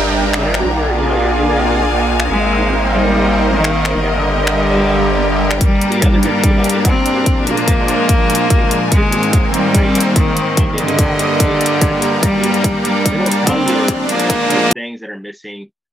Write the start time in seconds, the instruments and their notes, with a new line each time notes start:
Already playing: wobble bass G1, supersaw synth G3 D4 A#4 G5, string section D4 A#4 G5 A#5, downlifter
0.33 finger snap
0.54 finger snap
0.64 wobble bass A#1, supersaw synth A#3 F4 G#4 D5
0.85 string section G#5
0.90 string section F5
2.20 finger snap
2.30 wobble bass G#1, cello G#3, supersaw synth A#3 D#4 A#4 C5, string section C4
2.92 cello G3
3.04 string section D#5
3.54 cello D#3
3.64 finger snap
3.85 finger snap
3.95 wobble bass G1, supersaw synth G3 G4 D#5, string section G4
4.16 cello D3
4.47 finger snap
4.69 string section A#5
4.78 swell
5.51 finger snap
5.61 supersaw synth G2 G3 A#3 D4, cello G3, kick, closed hi-hat
5.81 closed hi-hat
5.92 closed hi-hat
6.02 kick, closed hi-hat
6.11 string section D5
6.23 cello G3, closed hi-hat
6.44 kick, closed hi-hat
6.64 closed hi-hat
6.69 closed hi-hat
6.85 cello C4, kick, closed hi-hat
7.06 closed hi-hat
7.26 supersaw synth A#2 F3 G#3, string section F4, kick, closed hi-hat
7.47 cello A#3, closed hi-hat
7.57 closed hi-hat
7.68 kick, closed hi-hat
7.88 closed hi-hat
7.95 string section G#5
8.09 kick, closed hi-hat
8.30 closed hi-hat
8.35 closed hi-hat
8.50 kick, closed hi-hat
8.71 closed hi-hat
8.92 supersaw synth G#2 D#3 A#3 C4, cello G#3, string section C4, kick, closed hi-hat
9.12 closed hi-hat
9.23 closed hi-hat
9.33 string section C5, kick, closed hi-hat
9.54 cello G3, closed hi-hat
9.75 kick, closed hi-hat
9.95 closed hi-hat
10.00 closed hi-hat
10.16 cello D#3, kick, closed hi-hat
10.37 closed hi-hat
10.57 supersaw synth G2 G3 A#3 D#5, string section G4, kick, closed hi-hat
10.76 cello D3, string section D#5, closed hi-hat
10.88 closed hi-hat
10.99 kick, closed hi-hat
11.19 closed hi-hat
11.32 string section A#5
11.40 kick, closed hi-hat
11.61 closed hi-hat
11.66 closed hi-hat
11.81 kick, closed hi-hat
12.02 closed hi-hat
12.23 cello G3, supersaw synth D4, kick, closed hi-hat, riser
12.41 string section D5, closed hi-hat
12.54 closed hi-hat
12.64 kick, closed hi-hat
12.85 cello G3, closed hi-hat
13.06 kick, closed hi-hat
13.26 closed hi-hat
13.32 closed hi-hat
13.47 cello C4, kick, closed hi-hat
13.68 closed hi-hat
13.88 supersaw synth A#2 F3 G#3, string section F4, kick, closed hi-hat
14.09 cello A#3, closed hi-hat
14.20 closed hi-hat
14.30 kick, closed hi-hat
14.50 closed hi-hat
14.63 string section G#5